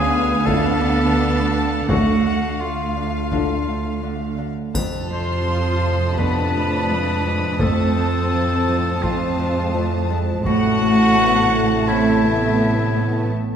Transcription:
0.00 1.85 D2 medium
0.00 0.44 D3 medium
0.00 0.46 B3 medium
0.00 0.10 C#4 medium
0.00 0.47 G#4 medium
0.00 1.85 F5 medium
0.00 0.46 G#5 medium
0.09 1.89 B3 medium
0.09 2.59 D4 medium
0.45 0.71 A2 medium
0.45 0.80 D3 medium
0.45 0.71 A3 medium
0.45 1.89 D4 medium
0.45 0.72 D4 medium
0.45 0.72 F4 medium
0.45 1.88 A4 medium
0.45 1.89 A5 medium
0.45 taiko medium
0.81 1.16 D3 soft
1.17 1.52 D3 soft
1.53 1.88 D3 soft
1.89 4.51 D2 soft
1.89 2.14 A2 soft
1.89 2.23 D3 medium
1.89 2.59 A3 medium
1.89 2.14 A3 soft
1.89 4.35 A3 soft
1.89 2.14 D4 soft
1.89 2.62 F#4 medium
1.89 2.15 A4 soft
1.89 4.51 F5 soft
1.89 2.59 F#5 medium
1.89 taiko medium
2.24 3.31 D3 soft
2.60 4.35 A3 soft
2.60 2.96 D4 soft
2.60 4.39 F4 soft
2.60 4.39 F5 soft
2.97 4.78 D4 soft
3.32 3.57 A2 soft
3.32 3.67 D3 soft
3.32 3.57 A3 soft
3.32 3.57 D4 soft
3.32 3.57 F4 soft
3.32 taiko medium
3.68 4.02 D3 soft
4.03 4.37 D3 soft
4.38 4.77 D3 soft
4.74 5.09 F2 soft
4.74 7.56 F2 soft
4.74 7.56 A2 medium
4.74 7.56 C3 medium
4.74 7.57 F3 soft
4.74 7.56 F4 soft
4.74 7.56 A5 soft
4.74 10.07 A5 soft
4.74 taiko medium
4.74 triangle soft
5.10 6.16 F2 soft
5.10 6.13 F4 medium
5.10 6.13 C5 medium
5.10 6.13 C6 medium
5.46 5.81 F3 soft
5.46 10.07 D#6 soft
5.82 8.32 F3 soft
6.17 6.53 F2 soft
6.17 6.51 B3 soft
6.17 7.60 D4 medium
6.17 7.58 B4 medium
6.17 7.60 B5 medium
6.17 taiko medium
6.53 6.89 F2 soft
6.53 6.89 A3 soft
6.88 7.23 F2 soft
6.88 7.60 G#3 soft
7.25 7.59 F2 soft
7.59 10.42 F2 medium
7.59 7.96 F2 medium
7.59 10.42 A2 soft
7.59 7.96 A3 soft
7.59 10.42 C4 soft
7.59 9.00 C4 medium
7.59 10.42 C4 medium
7.59 10.42 F4 soft
7.59 9.04 A4 medium
7.59 10.42 A5 medium
7.59 9.00 A5 medium
7.59 taiko medium
7.96 9.02 F2 soft
7.96 9.03 C4 soft
8.33 8.67 F3 soft
8.68 10.49 F3 soft
9.03 9.38 F2 medium
9.03 9.39 A3 soft
9.03 10.10 C4 medium
9.03 10.10 F4 medium
9.03 10.10 F5 soft
9.03 taiko medium
9.39 9.73 F2 soft
9.39 9.75 G#3 soft
9.74 10.09 F2 medium
9.74 10.09 A3 medium
10.10 10.49 F2 soft
10.10 10.46 G#3 medium
10.45 13.28 A1 medium
10.45 13.27 A2 medium
10.45 10.81 A2 medium
10.45 13.27 C3 medium
10.45 11.85 A3 medium
10.45 11.17 A3 medium
10.45 13.28 A3 medium
10.45 13.28 E4 medium
10.45 11.89 F#4 loud
10.45 11.85 F#5 medium
10.45 13.28 A5 medium
10.45 taiko medium
10.82 11.88 A2 soft
11.18 11.52 A3 soft
11.18 11.52 B3 medium
11.53 13.56 A3 soft
11.53 11.89 A3 medium
11.88 12.24 A2 medium
11.88 13.28 A3 medium
11.88 12.25 C4 medium
11.88 13.31 E4 medium
11.88 13.31 E5 medium
12.25 12.59 A2 soft
12.25 13.30 B3 medium
12.60 12.96 A2 soft
12.97 13.56 A2 soft

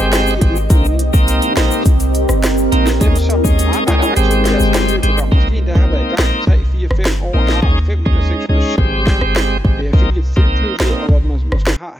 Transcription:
0.00 0.37 G1 medium
0.00 0.34 G#3 loud
0.00 0.68 G#3 medium
0.00 0.34 C4 medium
0.00 2.98 C4 medium
0.00 0.35 G4 loud
0.00 2.97 G4 medium
0.00 5.28 D#5 medium
0.13 cross-stick medium
0.13 snare loud
0.13 closed hi-hat medium
0.13 shaker medium
0.27 shaker medium
0.41 0.68 G#1 medium
0.41 0.58 G#3 medium
0.41 0.58 C4 medium
0.41 0.58 G4 medium
0.41 kick medium
0.41 closed hi-hat medium
0.56 shaker medium
0.70 1.10 C2 loud
0.70 0.86 A#3 medium
0.70 0.87 C4 medium
0.70 0.87 D#4 loud
0.70 4.13 A#4 medium
0.70 kick loud
0.70 closed hi-hat medium
0.70 shaker medium
0.85 shaker soft
0.99 closed hi-hat medium
1.13 1.40 C2 loud
1.13 1.53 A#3 medium
1.13 1.53 C4 medium
1.13 1.53 D#4 medium
1.13 kick medium
1.13 shaker medium
1.28 closed hi-hat medium
1.28 shaker medium
1.42 closed hi-hat medium
1.42 shaker soft
1.57 1.70 A#1 medium
1.57 1.83 A#3 medium
1.57 1.83 C4 medium
1.57 1.83 D#4 medium
1.57 cross-stick loud
1.57 snare loud
1.57 closed hi-hat medium
1.57 shaker medium
1.71 shaker medium
1.85 2.25 C2 loud
1.85 kick medium
1.85 closed hi-hat medium
1.85 shaker medium
2.00 closed hi-hat medium
2.00 shaker medium
2.14 closed hi-hat medium
2.14 shaker soft
2.29 2.68 G1 medium
2.29 cross-stick medium
2.29 shaker medium
2.43 cross-stick medium
2.43 snare loud
2.43 closed hi-hat medium
2.43 shaker medium
2.58 shaker medium
2.72 2.98 A#1 loud
2.72 2.88 A#3 medium
2.72 2.89 C4 medium
2.72 2.89 D#4 medium
2.72 closed hi-hat medium
2.87 snare medium
2.87 shaker medium
3.01 3.40 D#2 loud
3.01 3.17 G#3 medium
3.01 5.30 G#3 medium
3.01 3.17 C#4 medium
3.01 4.15 C#4 medium
3.01 3.18 D#4 loud
3.01 kick loud
3.01 closed hi-hat medium
3.01 shaker medium
3.16 closed hi-hat medium
3.16 shaker soft
3.30 closed hi-hat medium
3.44 3.71 D#2 medium
3.44 3.84 G#3 medium
3.44 3.84 C#4 medium
3.44 3.84 D#4 medium
3.44 kick medium
3.44 shaker medium
3.59 closed hi-hat medium
3.59 shaker medium
3.73 closed hi-hat medium
3.73 shaker soft
3.87 4.01 C#2 medium
3.87 4.14 G#3 medium
3.87 4.14 C#4 medium
3.87 4.14 D#4 medium
3.87 closed hi-hat medium
3.87 high timbale medium
3.87 shaker medium
4.02 high timbale medium
4.02 shaker medium
4.16 4.56 G#1 loud
4.16 4.96 G#3 loud
4.16 4.96 C4 medium
4.16 5.31 C4 medium
4.16 4.96 G4 loud
4.16 5.31 G4 medium
4.16 closed hi-hat medium
4.16 shaker medium
4.31 closed hi-hat medium
4.31 shaker medium
4.45 snare medium
4.45 closed hi-hat medium
4.45 shaker soft
4.60 4.99 G1 loud
4.60 shaker medium
4.74 cross-stick medium
4.74 snare loud
4.74 closed hi-hat medium
4.74 high timbale medium
4.74 shaker medium
4.89 closed hi-hat medium
4.89 shaker medium
5.03 5.29 G#1 medium
5.03 5.19 G#3 medium
5.03 5.19 C4 medium
5.03 5.20 G4 medium
5.03 closed hi-hat medium
5.18 shaker medium
5.32 5.71 C2 loud
5.32 5.48 A#3 loud
5.32 5.48 C4 medium
5.32 5.48 D#4 loud
5.32 kick loud
5.75 6.01 C2 loud
5.75 6.15 A#3 medium
5.75 6.15 C4 medium
5.75 6.15 D#4 medium
5.75 kick medium
6.18 6.31 A#1 medium
6.18 6.45 A#3 medium
6.18 6.45 C4 medium
6.18 6.45 D#4 medium
6.18 cross-stick medium
6.18 snare loud
6.47 6.87 C2 loud
6.47 kick medium
6.91 7.30 G1 medium
6.91 cross-stick medium
7.05 cross-stick medium
7.05 snare loud
7.33 7.60 A#1 medium
7.33 7.60 A#3 medium
7.33 7.60 C4 medium
7.33 7.60 D#4 medium
7.48 snare medium
7.62 8.02 D#2 loud
7.62 7.79 G#3 medium
7.62 7.79 C#4 medium
7.62 7.79 D#4 loud
7.62 kick loud
8.05 8.32 D#2 medium
8.05 8.45 G#3 medium
8.05 8.46 C#4 medium
8.05 8.46 D#4 medium
8.05 kick medium
8.49 8.62 C#2 medium
8.49 8.76 G#3 medium
8.49 8.76 C#4 medium
8.49 8.76 D#4 medium
8.78 9.17 G#1 loud
8.78 9.57 G#3 medium
8.78 9.58 C4 medium
8.78 9.58 G4 loud
8.78 kick medium
9.07 kick medium
9.07 snare medium
9.21 9.61 G1 medium
9.21 cross-stick medium
9.36 cross-stick medium
9.36 snare loud
9.64 9.91 G#1 medium
9.64 9.81 G#3 medium
9.64 9.81 C4 medium
9.64 9.81 G4 medium
9.64 kick medium
9.93 10.33 C2 loud
9.93 10.10 A#3 loud
9.93 10.10 C4 medium
9.93 10.10 D#4 loud
9.93 kick loud
10.36 10.63 C2 loud
10.36 10.76 A#3 medium
10.36 10.76 C4 medium
10.36 10.77 D#4 medium
10.36 kick medium
10.80 10.93 A#1 medium
10.80 11.06 A#3 medium
10.80 11.06 C4 medium
10.80 11.07 D#4 medium
10.80 cross-stick medium
10.80 snare loud
11.09 11.48 C2 medium
11.09 kick medium
11.52 11.77 G1 medium
11.52 cross-stick medium
11.67 cross-stick medium
11.67 snare loud

